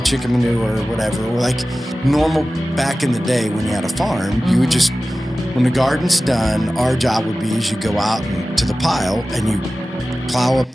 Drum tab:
CC |x-----|------|------|------|
HH |-xxxxx|xxxxxx|xxxxxx|xxxxxx|
SD |---o--|---o--|---o--|---o--|
BD |o-----|o-----|o-----|o-----|

CC |------|
HH |xxxxxx|
SD |---o--|
BD |o-----|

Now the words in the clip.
chicken manure or whatever, or like normal back in the day when you had a farm, you would mm-hmm. just when the garden's done, our job would be is you go out and to the pile and you plow up